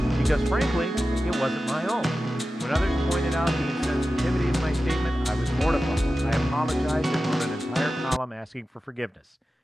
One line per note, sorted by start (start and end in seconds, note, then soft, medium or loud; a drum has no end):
0.00 0.78 B1 loud
0.00 0.24 B2 medium
0.00 0.95 A3 medium
0.00 0.98 B3 medium
0.00 0.95 D4 medium
0.00 1.01 E4 medium
0.00 8.16 G#4 medium
0.10 snare medium
0.25 kick medium
0.25 ride medium
0.25 maracas medium
0.46 ride soft
0.46 maracas medium
0.61 1.30 F#4 medium
0.61 snare loud
0.61 ride medium
0.61 maracas soft
0.95 1.29 B1 medium
0.95 2.71 A3 medium
0.95 2.72 B3 medium
0.95 ride medium
0.95 maracas medium
1.01 2.74 E4 medium
1.17 maracas soft
1.33 2.01 B3 medium
1.33 ride medium
1.33 maracas soft
1.68 ride medium
1.68 maracas medium
1.89 ride soft
1.89 maracas soft
2.04 2.38 B2 medium
2.04 snare loud
2.04 ride medium
2.04 maracas soft
2.25 snare soft
2.40 ride medium
2.40 maracas medium
2.60 snare soft
2.60 maracas soft
2.73 3.63 C#2 loud
2.73 3.78 B3 medium
2.73 3.79 C#4 medium
2.73 3.44 F#4 medium
2.73 kick loud
2.73 ride medium
2.73 maracas soft
2.79 3.81 E4 medium
2.96 snare soft
3.11 ride medium
3.11 maracas medium
3.32 ride soft
3.32 maracas soft
3.47 4.15 B3 medium
3.47 snare loud
3.47 ride medium
3.47 maracas soft
3.68 snare soft
3.80 4.15 C#2 loud
3.80 5.56 B3 medium
3.80 5.58 C#4 medium
3.80 snare soft
3.80 ride medium
3.80 maracas medium
3.86 5.59 F#4 medium
4.03 maracas soft
4.18 5.59 B1 loud
4.18 4.52 B2 medium
4.18 ride medium
4.18 maracas soft
4.39 snare soft
4.54 snare loud
4.54 ride medium
4.54 maracas medium
4.74 snare soft
4.74 maracas soft
4.89 5.58 F#4 medium
4.89 snare soft
4.89 ride medium
4.89 maracas soft
5.26 ride medium
5.26 maracas medium
5.46 snare soft
5.46 maracas soft
5.58 6.49 C#2 loud
5.58 6.63 B3 medium
5.58 6.29 B3 medium
5.58 6.65 C#4 medium
5.58 kick loud
5.58 ride medium
5.58 maracas soft
5.65 6.66 E4 loud
5.82 snare medium
5.97 kick medium
5.97 ride medium
5.97 maracas medium
6.17 ride soft
6.17 maracas medium
6.32 6.67 B2 loud
6.32 snare loud
6.32 ride medium
6.32 maracas soft
6.66 7.01 C#2 medium
6.66 8.16 B3 medium
6.66 8.16 C#4 medium
6.66 ride medium
6.66 maracas medium
6.72 8.16 F#4 medium
6.89 maracas soft
7.04 7.72 F#4 medium
7.04 snare medium
7.04 ride medium
7.04 maracas soft
7.14 snare medium
7.14 ride medium
7.24 snare medium
7.24 ride medium
7.33 snare medium
7.33 ride medium
7.40 ride medium
7.40 maracas medium
7.60 ride soft
7.60 maracas soft
7.76 8.16 B3 medium
7.76 snare loud
7.76 ride medium
7.76 maracas soft
7.97 snare soft
8.12 8.16 B1 medium
8.12 snare medium
8.12 ride medium
8.12 maracas medium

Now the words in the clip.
because, frankly, it wasn't my own. When others pointed out the insensitivity of my statement, I was mortified. I apologized and wrote an entire column asking for forgiveness.